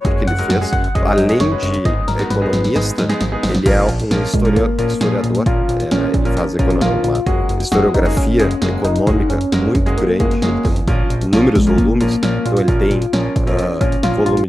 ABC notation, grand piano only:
X:1
M:4/4
L:1/16
Q:1/4=133
K:A#phr
V:1 name="Grand piano"
[G,CFG]2 z [G,CFA] z [G,CFG]2 z [G,CFG]2 z [G,CFG] z [G,CFB]2 z | [G,B,DG]2 z [G,B,DF] z [G,B,DG]2 z [G,B,DG]2 z [G,B,DG] z [G,B,DG]2 z | [E,A,CEA]2 z2 [E,A,CEA]2 z [E,A,CEA]2 z [E,A,CEA] z [E,A,CEG]2 z2 | [E,A,CEA]2 z2 [E,A,CEA]2 z [E,A,CEA]2 z [E,A,CEA] z [E,A,CEA]2 z2 |
[G,A,CFG]2 z2 [G,A,CFG]2 z [G,A,CFG]2 z [G,A,CFG] z [G,A,CFG]2 z2 | [G,A,CFG]2 z2 [G,A,CFA]2 z [G,A,CFG]2 z [G,A,CFG] z [G,A,CFG]2 z2 | [E,A,CEA]2 z2 [E,A,CEA]2 z [E,A,CEA]2 z [E,A,CEA] z [E,A,CEA]2 z2 | [E,A,CEA]2 z2 [E,A,CEA]2 z [E,A,CEA]2 z [E,A,CEA] z [E,A,CEA]2 z2 |]